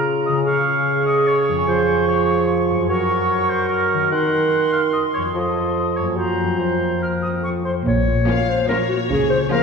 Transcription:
Already playing: C#3 C#4 F4 C#5 F5 A#5
0.26 C#3 D#5
0.33 C#4
0.37 G#4
0.42 C#5 C#6
0.46 G#4 F5
1.06 D#5
1.27 C#5
1.49 F2
1.53 C#4
1.58 G#4
1.62 C#5
1.68 F3 C5
2.08 C#5
2.71 F#2
2.75 C#4
2.80 F#4
2.84 A#4
2.88 F#3 A#4 C#5 C#6
3.49 C5
3.68 A#4
3.94 D#3
3.98 C4
4.03 F#4
4.07 A#4 F#5
4.12 D#3 C6
4.72 F5
4.93 D#5
5.14 F2 C#5
5.21 C4
5.26 F4
5.30 A4
5.35 F3 A4 D#5
5.97 F#2 C#5
6.03 A#3
6.08 F4
6.12 A#4
6.17 F#3 F4 C5 A#5
6.41 F2
6.46 C4
6.50 F4
6.54 A#4
6.59 F3 C5
7.02 A#4 F6
7.22 F2 D#6
7.31 C4
7.35 F4
7.40 A4
7.44 C#6
7.65 C5 C6
7.86 A#1 A#2 C#5
8.07 F4
8.28 F3 A#3 C#4 F4 F5
8.49 F4 C5
8.68 F3 A#3 C#4 F4 A#4 C#5
8.89 F4 F#4
9.10 C#2 C#3 G#4
9.30 F4 C5
9.51 F3 A#3 C#4 F4 A#4 F5

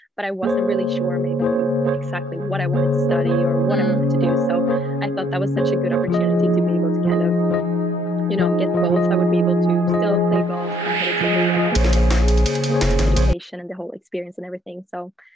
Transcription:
0.43 A#3 G#4
0.47 C#3 C5 C#5
1.40 A#3 G#4
1.44 C5 C#5
1.85 A#3 G#4 C5 C#5
2.73 A#3 G#4 C5 C#5
3.09 A#3 G#4 C5 C#5
3.25 A#3 C#4 G#4
3.29 C5 C#5
4.22 A#3 G#4
4.26 C5 C#5
4.67 A#3 G#4 C5 C#5
5.56 A#3 G#4 C5 C#5
5.91 A#3 G#4 C5 C#5
6.07 F3 D#4 F4 G#4
6.12 G#4 D#5
7.05 F3 F4
7.09 G#4 D#5
7.50 F3 F4 G#4 D#5
8.39 F3 F4 G#4 D#5
8.74 F3 F4 G#4 D#5
8.89 F3 F4
8.94 G#4 D#5
9.87 F3 F4
9.91 G#4 D#5
10.32 F3 F4 G#4 D#5, noise sweep
11.21 F3 F4 G#4 D#5
11.56 F3 F4 G#4 D#5
11.72 A#1 C#3 A#3 G#4, closed hi-hat, ride
11.76 C5 C#5
11.84 snare
11.93 closed hi-hat, ride
12.11 snare, closed hi-hat, ride
12.28 closed hi-hat, ride
12.37 closed hi-hat
12.46 closed hi-hat, ride
12.55 ride
12.64 closed hi-hat, ride
12.69 A#3 G#4
12.74 C5 C#5
12.81 F1, snare, closed hi-hat, ride
12.91 ride
12.99 G#1, snare, closed hi-hat, ride
13.15 A#1 A#3 G#4 C5 C#5, closed hi-hat, ride

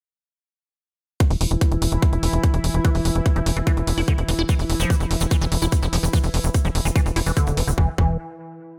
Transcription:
1.20 E3 E4, kick, closed hi-hat
1.30 E1, open hi-hat
1.41 E1, open hi-hat
1.51 E1, closed hi-hat
1.61 kick, closed hi-hat
1.72 E1, closed hi-hat
1.82 E1, open hi-hat
1.92 E1, closed hi-hat
2.02 kick, closed hi-hat
2.13 E1, closed hi-hat
2.23 E1, open hi-hat
2.33 E1, closed hi-hat
2.44 kick, closed hi-hat
2.54 E1, closed hi-hat
2.64 E1, open hi-hat
2.74 E1, closed hi-hat
2.85 E3, kick, closed hi-hat
2.95 E1, open hi-hat
3.05 E1, open hi-hat
3.15 E1, closed hi-hat
3.26 kick, closed hi-hat
3.36 E1 F3, closed hi-hat
3.46 E1, open hi-hat
3.57 E1 E3, closed hi-hat
3.67 E3, kick, closed hi-hat
3.77 E1, closed hi-hat
3.87 E1, open hi-hat
3.98 E1 E4, open hi-hat
4.08 D3, kick, closed hi-hat
4.18 E1, closed hi-hat
4.28 E1 E3, open hi-hat
4.39 E1 E4, closed hi-hat
4.49 E3, kick, closed hi-hat, shaker
4.59 E1, open hi-hat, shaker
4.70 E1, open hi-hat
4.80 E1 F3, closed hi-hat, shaker
4.90 E3, kick, closed hi-hat, shaker
5.00 E1, closed hi-hat, shaker
5.11 E1, open hi-hat
5.20 E1 E3, closed hi-hat, shaker
5.31 E3, kick, closed hi-hat, shaker
5.41 E1 E3, closed hi-hat, shaker
5.52 E1, open hi-hat
5.62 E1 E4, shaker
5.72 kick, closed hi-hat, shaker
5.82 E1 F3, closed hi-hat, shaker
5.93 E1 F3, open hi-hat
6.03 E1 E3, shaker
6.13 E3, kick, closed hi-hat, shaker
6.23 E1, open hi-hat, shaker
6.34 E1, open hi-hat
6.44 E1, closed hi-hat, shaker
6.54 kick, closed hi-hat, shaker
6.65 E1 F3, closed hi-hat, shaker
6.75 E1, open hi-hat
6.85 E1 E3, closed hi-hat, shaker
6.96 E3, kick, closed hi-hat, shaker
7.06 E1, closed hi-hat, shaker
7.16 E1 E4, open hi-hat
7.26 E1 E3, open hi-hat, shaker
7.37 D3, kick, closed hi-hat, shaker
7.47 E1, closed hi-hat, shaker
7.57 E1 F3, open hi-hat
7.68 D1 D3, shaker
7.78 E1 E3, kick
7.98 E1 E3, kick

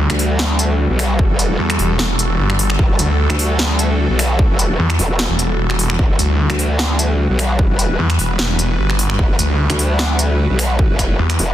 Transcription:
Already playing: E3 G3 F#4 A4
0.10 D2, finger snap, closed hi-hat
0.19 open hi-hat
0.39 snare
0.59 closed hi-hat
0.90 B1
0.99 finger snap, open hi-hat
1.19 kick
1.30 E1
1.39 closed hi-hat
1.59 E2
1.70 finger snap, closed hi-hat
1.79 E1, open hi-hat
1.99 snare
2.19 closed hi-hat
2.39 G1
2.50 finger snap
2.59 open hi-hat
2.70 finger snap
2.79 E1, kick
2.99 D2, closed hi-hat
3.30 D2, finger snap, closed hi-hat
3.39 open hi-hat
3.59 snare
3.79 closed hi-hat
4.10 B1
4.19 finger snap, open hi-hat
4.39 kick
4.50 E1
4.59 closed hi-hat
4.79 E2
4.90 finger snap, closed hi-hat
4.99 E1, open hi-hat
5.19 snare
5.30 E1
5.39 closed hi-hat
5.70 finger snap
5.79 open hi-hat
5.90 finger snap
5.99 E1 B4, kick
6.19 D2, closed hi-hat
6.50 D2, finger snap, closed hi-hat
6.59 open hi-hat
6.79 snare
6.99 closed hi-hat
7.30 B1
7.39 finger snap, open hi-hat
7.59 kick
7.70 E1
7.79 closed hi-hat
7.99 E2
8.10 finger snap, closed hi-hat
8.19 E1, open hi-hat
8.39 snare
8.59 closed hi-hat
8.79 G1
8.90 finger snap
8.99 open hi-hat
9.10 finger snap
9.19 E1, kick
9.39 D2, closed hi-hat
9.70 D2, finger snap, closed hi-hat
9.79 open hi-hat
9.99 snare
10.19 closed hi-hat
10.50 B1
10.59 finger snap, open hi-hat
10.79 kick
10.90 E1
10.99 finger snap, kick, closed hi-hat
11.19 E2
11.30 finger snap, closed hi-hat
11.39 E1, open hi-hat

